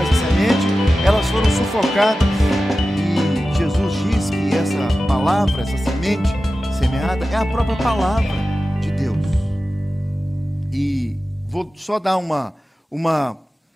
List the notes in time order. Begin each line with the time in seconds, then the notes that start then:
Already playing: G3 D4 G4 B4
0.02 A4
0.11 E2 E3 G3 C4 E4 A4, kick, crash
0.21 B4
0.30 G2 G4, kick, snare, ride
0.49 E3 G3 C4 E4 C5, snare, ride
0.69 A4, ride
0.79 B4
0.87 E2 E3 G3 C4 E4 D5, kick, snare, ride
0.98 C5
1.06 B1 G3 C4 E4 A4, kick, ride
1.17 C5
1.25 E3 G3 C4 E4, ride
1.36 B4
1.44 G2 D3 G3 B3 D4 A4, kick, ride
1.55 B4
1.63 G4, ride
1.83 G2 D3 G3 B3 D4 B4, snare, ride
2.02 A4, ride
2.12 B4
2.20 D3 G3 B3 D4 D5, kick, ride
2.31 C5
2.40 G2 G3 B3 D4 A4, kick, ride
2.49 C5, snare
2.59 D3 G3 B3 D4
2.69 B4, snare
2.78 G2 D3 B3 D4 F#4 F#5, kick, crash
2.88 D5
2.97 F#4 G4, closed hi-hat
3.16 D4 B4, snare, closed hi-hat
3.36 D2 D3 F#4 G4, closed hi-hat
3.45 D5
3.55 G2 B3 D5, kick, closed hi-hat
3.65 B4
3.74 D2 G2 D4 D5, kick, closed hi-hat
3.84 B4
3.94 B3 D5, snare, closed hi-hat
4.12 G2 B3 F#5, kick, closed hi-hat
4.22 D5
4.32 F#4 G4, closed hi-hat
4.51 D4 B4, snare, closed hi-hat
4.70 D3 F#4 G4, snare, closed hi-hat
4.80 D5
4.90 G2 D5, kick, closed hi-hat
5.00 B4
5.08 G2 A2 D5, kick, closed hi-hat
5.19 B4
5.28 B2 D5, closed hi-hat
5.47 C2 C3 A3 G5, kick, closed hi-hat
5.58 E5
5.67 G4 A4, closed hi-hat
5.86 E4 C5, snare, closed hi-hat
6.05 G2 E3 A4, closed hi-hat
6.15 E5
6.24 C2 A3 E5, kick, closed hi-hat
6.34 C5
6.43 C2 G2 E4 E5, kick, closed hi-hat
6.53 C5
6.63 A3 E5, closed hi-hat
6.82 C2 C3 A3 G5, kick, closed hi-hat
6.93 E5
7.02 G4 A4, high tom
7.21 E4 C5, snare
7.40 E3 A4
7.51 E5
7.58 C2 G3 E5, kick
7.69 A3 C5
7.79 C2 G2 E4 E5, snare
7.89 C5
7.99 A3 E5, snare
8.17 G1 G2 G4, kick, crash
8.22 B4 D5
8.28 D3 G5
8.38 B3
8.48 D4
8.76 G4
8.82 B4
8.88 D5
9.14 mid tom
9.24 floor tom
9.33 kick